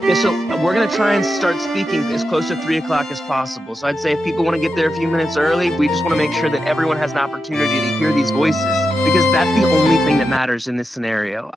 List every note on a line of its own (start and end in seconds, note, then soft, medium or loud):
0.02 0.51 A#3 medium
0.02 0.24 G4 loud
0.02 0.45 D5 medium
0.02 0.45 A#5 medium
0.25 0.33 F4 medium
0.48 0.97 C4 medium
0.48 0.57 E4 medium
0.48 0.94 E5 medium
0.48 0.95 A5 medium
0.73 0.96 D4 loud
0.94 1.42 C#4 medium
0.94 1.20 A4 loud
0.94 1.42 E5 medium
0.94 1.42 G5 medium
1.19 1.43 G4 medium
1.41 1.87 D4 medium
1.41 1.66 F4 medium
1.41 1.87 D5 medium
1.41 1.87 F5 medium
1.65 1.87 D4 medium
1.88 2.32 A#3 medium
1.88 1.96 G4 loud
1.88 2.14 D5 medium
1.88 2.37 F5 medium
2.12 2.20 F4 medium
2.12 2.36 E5 medium
2.34 2.82 B3 medium
2.34 2.58 E4 medium
2.34 2.83 F5 medium
2.34 2.86 G5 medium
2.59 2.67 D4 medium
2.83 3.54 C4 medium
2.83 3.31 C4 medium
2.83 3.31 F5 medium
2.83 3.36 A5 medium
3.31 3.40 C4 medium
3.31 3.39 E5 soft
3.31 3.61 G5 soft
3.79 5.61 F2 medium
3.79 4.51 A4 medium
3.79 4.75 A4 soft
3.79 4.47 A5 medium
4.50 4.73 C5 medium
4.50 4.74 C6 medium
4.73 4.96 G4 soft
4.73 5.18 A#4 medium
4.73 5.21 A#5 medium
4.97 5.19 F4 soft
5.19 5.64 E4 medium
5.19 5.27 A4 medium
5.19 5.40 A5 medium
5.41 5.65 G4 medium
5.41 5.64 G5 medium
5.64 6.12 F2 medium
5.64 6.09 C4 medium
5.64 5.74 A4 medium
5.64 5.73 A5 loud
5.86 5.96 A#4 medium
5.86 6.10 A#5 loud
6.09 6.60 A#2 medium
6.09 6.35 D4 medium
6.09 6.18 C5 medium
6.09 6.35 C6 loud
6.33 6.59 E4 medium
6.33 6.43 A#4 medium
6.33 6.59 A#5 medium
6.58 7.05 C3 medium
6.58 7.08 F4 medium
6.58 7.29 G4 medium
6.58 7.30 G5 medium
7.05 7.13 C3 medium
7.05 7.34 E4 medium
7.54 8.49 A2 medium
7.54 7.98 F4 medium
7.54 7.99 D5 medium
7.54 8.04 D6 loud
8.01 8.50 F4 medium
8.01 8.48 C5 medium
8.01 8.48 C6 medium
8.47 9.38 G2 medium
8.47 8.94 C4 medium
8.47 8.93 E5 medium
8.47 8.93 E6 loud
8.93 9.39 C4 medium
8.93 9.41 C5 loud
8.93 9.41 C6 loud
9.38 9.86 F2 loud
9.38 9.83 C4 medium
9.38 9.61 A4 loud
9.38 9.62 A5 loud
9.61 9.87 C5 loud
9.61 9.88 C6 loud
9.85 10.35 C2 medium
9.85 10.11 C4 medium
9.85 10.10 A4 loud
9.85 10.11 A5 loud
10.10 10.34 A#3 medium
10.10 10.18 G4 medium
10.10 10.37 G5 loud
10.33 10.37 F2 medium
10.33 10.37 A3 medium